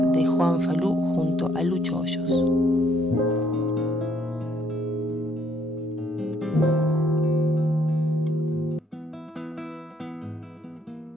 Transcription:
tine electric piano
Already playing: F3 C4 G4 G#4 D#5
2.27 F3 C4 G4 G#4
2.32 C5
3.10 A#2 A#3
3.15 D#4 G#4
3.19 C5
6.53 D#3 A#3
6.58 F4 G4
6.62 C5

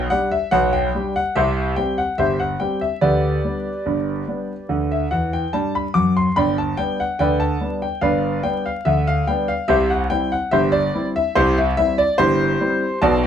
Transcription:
grand piano
Already playing: G5
0.10 G3 D4 G4 F#5
0.31 E5
0.51 B1 B2 F#5
0.73 G5
0.95 G3 D4 G4
1.16 F#5
1.36 C2 C3 G4 C5 E5
1.76 G3 C4 G4 G5
1.98 F#5
2.18 G1 G2 G4 C5 E5
2.40 F#5
2.60 G3 C4 G4 G5
2.81 E5
3.01 D2 D3 G4 B4 D5
3.44 G3 B3 D4
3.86 G1 G2
4.28 G3 B3 D4
4.69 D2 D3
4.92 E5
5.11 E2 E3 F#5
5.33 G5
5.53 G2 G3 A5
5.75 B5
5.94 F#2 F#3 D6
6.17 C6
6.36 G1 G2 D5 G5 B5
6.58 A5
6.77 G3 B3 D4 G5
7.00 F#5
7.19 D2 D3 B4 D5 G5
7.40 A5
7.61 G3 B3 D4
7.82 G5
8.01 G1 G2 B4 D5 F5
8.43 G3 B3 D4 G5
8.66 F5
8.85 D2 D3 E5
9.07 F5
9.27 G3 B3 D4 G5
9.48 F5
9.68 C2 C3 G4 C5 E5
9.90 F#5
10.10 G3 C4 E4 G5
10.32 F#5
10.51 G1 G2 G4 C5 E5
10.72 D5
10.95 G3 C4 E4
11.16 E5
11.36 C2 C3 E4 G4 C5
11.58 E5
11.77 G3 C4 E4 E5
11.98 D5
12.18 G1 G2 E4 G4 C5
12.61 G3 C4 E4
13.02 B1 B2 D5 A5

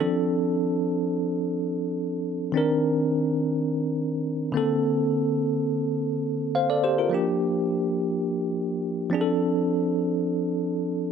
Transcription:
tine electric piano
Already playing: C4
0.00 F3 D4 A4
2.52 D#3 C4 D4
2.57 A#4
4.52 D3 A#3 C4
4.57 A4
6.55 C5 F5
6.70 A4 D5
6.84 G4 C5
6.98 F4 A#4
7.10 F3 A#3 D4
7.15 G4
9.10 F3 C4 D4
9.14 G#4
9.21 A4

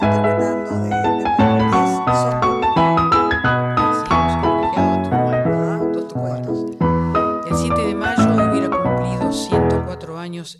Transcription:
grand piano
0.02 G#2 B4 E5 G#5
0.24 G#4 B4 E5
0.37 G#3 B3 E4
0.70 G#2
0.91 F#5
1.04 G#3 B3 E4 A5
1.25 G#5
1.39 A2 C#5 F#5 A5
1.60 B5
1.72 F#3 C#4 F#4 F#5 A5 C#6
2.07 B2 A5 B5 D#6
2.42 A3 B3 F#4 C#6
2.62 A5
2.76 E3 E5 G#5 B5
2.97 D#6
3.11 G#3 B3 E4 G#5 B5 E6
3.31 G#6
3.44 B2 B5 D#6 F#6
3.77 A3 B3 D#4 A5 B5 D#6
4.10 E2 E5 G#5 C#6
4.43 G#3 B3 E4 E5 G#5 B5
4.63 A5
4.76 F#2 F#3 A#3 E4 C#5 E5 G#5
5.11 B2 A3 B3 D#4 B4 D#5 F#5
5.33 D#5
5.45 E3 G#4 B4 E5
5.80 G#3 B3 E4
6.15 B2
6.48 G#3 B3 E4
6.81 E2 E3 B4 B5
7.14 G#3 B3 E4 D#5 D#6
7.50 E2 E3 D5 D6
7.71 D5 D6
7.84 G#3 B3 E4
8.04 F#5 F#6
8.18 A1 A2 E5 E6
8.38 D#5 D#6
8.52 G#3 C#4 E4
8.72 C#5 C#6
8.84 B1 B2 B4 B5
9.20 A3 C#4 D#4 A4 A5
9.52 E2 B2 G#3 B3 E4 G#4 G#5

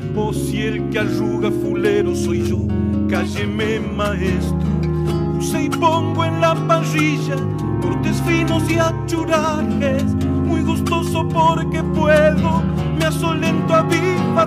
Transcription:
ambient pad
Already playing: C#2 C#3 C4 D#4 F4
1.75 F2 C3 G#3 D#4
3.61 D#2 D#3 F#3 C#4 F4
5.47 G#2 D#3 A#3 F#4
7.33 C#2 C#3 C4 D#4 F4
9.19 F2 D#3 G#3 C4 F4
11.05 D#2 F#3 C#4
12.91 G#2 A#3 C#4 F#4

